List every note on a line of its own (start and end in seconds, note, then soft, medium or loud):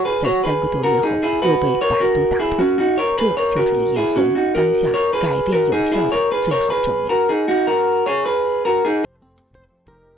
0.05 0.25 G#4 medium
0.05 0.24 B4 medium
0.25 0.44 F#4 medium
0.25 0.43 C#5 medium
0.44 0.81 G#4 medium
0.44 0.81 B4 medium
0.83 1.03 F#4 medium
0.83 1.03 A#4 medium
1.03 1.23 D#4 medium
1.03 1.22 G#4 medium
1.23 1.42 E4 medium
1.23 1.42 G#4 medium
1.42 1.79 F#4 medium
1.42 1.79 B4 medium
1.81 1.99 A#4 medium
1.81 2.01 C#5 loud
2.00 2.38 F#4 medium
2.00 2.37 A#4 medium
2.39 2.60 E4 medium
2.39 2.59 G#4 medium
2.59 2.79 C#4 medium
2.59 2.77 F#4 medium
2.78 2.99 D#4 medium
2.78 2.98 F#4 medium
2.98 3.18 A#4 medium
2.98 3.18 C#5 medium
3.18 3.37 G#4 soft
3.18 3.36 B4 medium
3.37 3.55 A#4 medium
3.37 3.57 C#5 medium
3.56 3.94 F#4 medium
3.56 3.94 A#4 medium
3.96 4.16 E4 medium
3.96 4.16 G#4 medium
4.16 4.36 C#4 medium
4.16 4.34 F#4 medium
4.35 4.55 D#4 medium
4.35 4.54 F#4 medium
4.55 4.92 F#4 medium
4.55 4.92 A#4 medium
4.94 5.13 A#4 medium
4.94 5.13 C#5 loud
5.13 5.51 G#4 medium
5.13 5.50 B4 medium
5.53 5.73 F#4 medium
5.53 5.72 A#4 medium
5.72 5.92 D#4 medium
5.72 5.90 G#4 medium
5.92 6.11 E4 medium
5.92 6.11 G#4 medium
6.12 6.32 A#4 medium
6.12 6.31 C#5 medium
6.32 6.51 G#4 medium
6.32 6.51 B4 medium
6.51 6.71 A#4 medium
6.51 6.70 C#5 medium
6.70 7.07 G#4 medium
6.70 7.07 B4 medium
7.09 7.29 F#4 medium
7.09 7.29 A#4 medium
7.29 7.48 D#4 medium
7.29 7.48 G#4 medium
7.48 7.68 D#4 medium
7.48 7.67 F#4 medium
7.67 8.05 F#4 medium
7.67 8.04 A#4 medium
8.06 8.25 G#4 medium
8.06 8.25 C#5 loud
8.26 8.63 G#4 medium
8.26 8.63 B4 medium
8.65 8.84 F#4 medium
8.65 8.85 A#4 medium
8.85 9.05 D#4 medium
8.85 9.03 G#4 medium